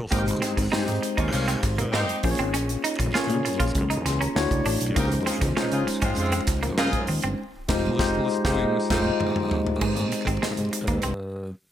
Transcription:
0.11 G#1 G#3 A#3 C4 D#4 G4 A#4 C5, kick, closed hi-hat
0.28 closed hi-hat
0.41 C4 D#4 G#4, closed hi-hat
0.57 G#1, muted clean electric guitar stroke, kick, closed hi-hat
0.71 G#2 G#3 C4 D#4 G4 G#4 C5, snare
0.86 G#2 C4 D#4 G4, closed hi-hat
1.02 muted clean electric guitar stroke, closed hi-hat
1.17 D#2 A#3 C#4 D#4 F4, kick, closed hi-hat
1.32 C2 A#3 C#4 F4, closed hi-hat
1.48 C4, closed hi-hat
1.63 G#1, muted clean electric guitar stroke, kick, snare, closed hi-hat
1.78 A#3, closed hi-hat
1.92 G#2 A#3 C4 D#4 G4, snare
2.09 closed hi-hat
2.23 A#1 A#3 C#4 F4 G#4 C5, muted clean electric guitar stroke, kick, open hi-hat
2.31 C#5
2.38 G#1 C4, closed hi-hat
2.54 A#1 C#4, closed hi-hat
2.69 closed hi-hat
2.84 D#4, closed hi-hat
2.99 A#1, muted clean electric guitar stroke, kick, closed hi-hat
3.14 A#2 A#3 C#4 F4 G#4 C#5, snare
3.30 A#2, closed hi-hat
3.45 muted clean electric guitar stroke, closed hi-hat
3.60 A#1 F4, kick, closed hi-hat
3.75 C#2, kick, closed hi-hat
3.90 D#4, closed hi-hat
4.05 C#2 C6, muted clean electric guitar stroke, snare, closed hi-hat
4.20 C#4 A#5, closed hi-hat
4.35 D2 A3 D4 E4 F#4 C#5 F#5, snare
4.51 C#2 D5, kick, closed hi-hat
4.66 A1 D4, open hi-hat
4.81 B1, closed hi-hat
4.96 C#2 G#3 A#3 C#4 D#4 F4 G4 A#4 C5, kick, closed hi-hat
5.12 closed hi-hat
5.26 C4 D#4 F4 G#4, closed hi-hat
5.41 C#2, muted clean electric guitar stroke, kick, snare, closed hi-hat
5.56 C#3 G#3 C#4 D#4 F4 G#4 C5, snare
5.72 C#3 D#4 F4 G#4, closed hi-hat
5.87 muted clean electric guitar stroke, closed hi-hat
6.02 G#2 G#3 C4 C#4 F4, kick, closed hi-hat
6.16 F2 G#3 C4 F4, closed hi-hat
6.32 C4, closed hi-hat
6.47 C#2, muted clean electric guitar stroke, kick, snare, closed hi-hat
6.63 A#3, closed hi-hat
6.78 C#3 A#3 D#4 F4 G#4, snare
6.93 kick, closed hi-hat
7.07 D#2, muted clean electric guitar stroke, open hi-hat
7.22 G1 C4, closed hi-hat
7.68 F1 G#3 D#4 F4 G4 C5, kick, snare, crash
7.99 F1 G#3 D#4 F4 G4 C5, kick, snare
8.44 F1 G#3 D#4 F4 G4 C5, kick, snare
8.90 F1 G#3 D#4 F4 G4 C5, kick, snare, crash
9.20 mid tom
9.36 mid tom
9.51 floor tom
9.67 floor tom
9.81 G#1 G#3 C4 D#4 G4 B4, kick, crash
9.89 C5
9.97 closed hi-hat
10.12 muted clean electric guitar stroke, closed hi-hat
10.27 G#1 C4, kick, closed hi-hat
10.42 G#2 G#3, snare
10.57 G#2, closed hi-hat
10.73 muted clean electric guitar stroke, closed hi-hat
10.87 D#2 A#3, kick, closed hi-hat
11.02 C2 C4, closed hi-hat

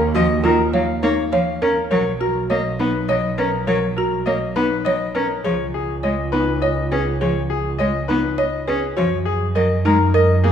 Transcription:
Already playing: D#2
0.14 F3 F#4 D#5
0.44 D#3 F4 A#4
0.73 F#3 C#5 F5
1.03 A#3 D#4 C#5
1.32 F3 C#5 F5
1.62 C#4 A#4
1.91 B1 F#3 A#4 C#5
2.20 F#4 A#4
2.50 A#3 C#5 D#5
2.80 B3 D#4 B4
3.09 F#3 C#5 D#5
3.38 C#4 A#4 B4
3.67 F#3 A#4 C#5
3.97 F#4 A#4
4.26 A#3 C#5 D#5
4.56 B3 D#4 B4
4.85 F#3 C#5 D#5
5.15 C#4 A#4 B4
5.44 C#2 F3 G#4 C#5
5.74 G#4
6.03 G#3 C#5 D#5
6.32 B3 D#4 B4
6.62 C#5 D#5
6.92 C#4 G#4 B4
7.21 F3 G#4 C#5
7.50 G#4
7.79 G#3 C#5 D#5
8.08 B3 D#4 B4
8.38 C#5 D#5
8.68 C#4 G#4 B4
8.97 F#2 F3 F#4 C#5
9.25 G#4
9.55 F#3 A#4 D#5
9.85 G#3 D#4 A#4
10.14 A#4 D#5
10.44 A#3 G#4

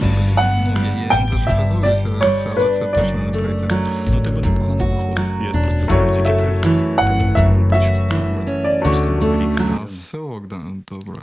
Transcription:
Already playing: D3 F#3 A3 C#4
0.01 G1 G2, kick, crash, shaker
0.37 B3 F#5, shaker
0.75 G3, finger snap, shaker
1.10 A1 G5, shaker
1.32 finger snap, kick, shaker
1.47 G1 G2 E5, kick, shaker
1.83 G4 D5, shaker
2.06 shaker
2.21 G3 C#5, finger snap, shaker
2.57 D4 B4, shaker
2.93 F#1 D5, shaker
2.98 F#2
3.33 A3, shaker
3.70 F#3, finger snap, shaker
4.07 A1, kick, shaker
4.26 finger snap, shaker
4.43 F#1 F#2, kick, shaker
4.79 F#4, kick, shaker
5.00 shaker
5.16 F#3, finger snap, shaker
5.53 E1 D4, shaker
5.88 F#1 F#2 A3 E4 F#4, kick, shaker
5.92 C#5
6.25 A3 E5, shaker
6.63 E3, finger snap, shaker
6.98 G1 F#5, shaker
7.20 finger snap, kick, shaker
7.35 F#1 F#2 E5, kick, shaker
7.72 F#4 E5, shaker
7.95 shaker
8.10 E3, finger snap, shaker
8.47 C#4, shaker
8.64 D5
8.82 D2 D3 A3 D4 F#4, shaker
8.86 C#6
9.21 A3, shaker
9.57 F#3, finger snap, shaker

